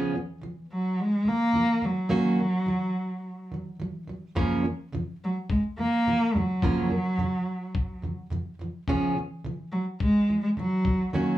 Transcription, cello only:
0.72 1.02 F#3 medium
1.00 1.29 G#3 medium
1.28 1.86 A#3 loud
1.85 3.53 F#3 medium
5.24 5.36 F#3 medium
5.50 5.63 G#3 medium
5.78 6.37 A#3 loud
6.35 8.04 F#3 medium
9.72 9.85 F#3 medium
10.01 10.40 G#3 medium
10.43 10.49 G#3 medium
10.59 11.10 F#3 medium
11.14 11.38 F#3 medium

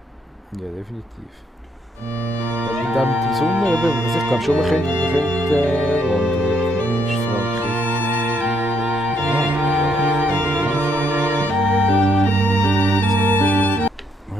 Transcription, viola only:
2.42 3.24 F4 soft
3.25 4.03 F4 soft
4.05 4.44 F4 soft
4.45 4.84 G4 soft
4.85 5.61 G4 soft
5.63 6.38 G4 soft
6.40 6.78 G4 soft
7.21 8.01 F4 soft
8.03 8.78 F4 soft
8.79 9.16 F4 soft
9.17 9.55 F4 soft
9.57 10.31 F4 soft
10.32 11.08 F4 soft
11.09 11.49 F4 soft
11.51 11.91 A#3 soft
11.89 12.28 D4 soft
12.27 12.66 A#3 soft
12.64 13.02 D4 soft
13.03 13.42 A#3 soft
13.41 13.79 D4 soft
13.79 13.88 A#3 soft

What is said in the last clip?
Ja, definitiv. Ja, und dann mit dem Sommer, also ich glaube schon, wir können, wir können äh, wandern in Frankreich. Aha, ja, ich gehe davon aus. Das glaube ich schon.